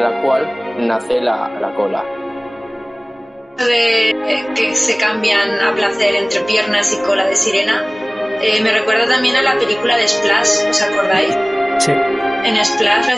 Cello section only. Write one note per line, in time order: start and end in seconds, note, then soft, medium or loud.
0.00 1.07 G#2 medium
1.05 3.54 C#3 soft
5.03 6.30 G4 medium
6.34 7.60 F4 medium
7.59 8.00 D#4 medium
8.00 8.42 G4 medium
8.41 10.09 G#4 medium
10.09 10.50 A#4 medium
10.49 10.90 G#4 medium
10.89 12.51 G4 medium
12.51 13.10 F4 medium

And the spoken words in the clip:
la cual nace la, la cola. de que se cambian a placer entre piernas y cola de sirena, eh, me recuerda también a la película de Splash, ¿os acordáis? Sí. En Splash, la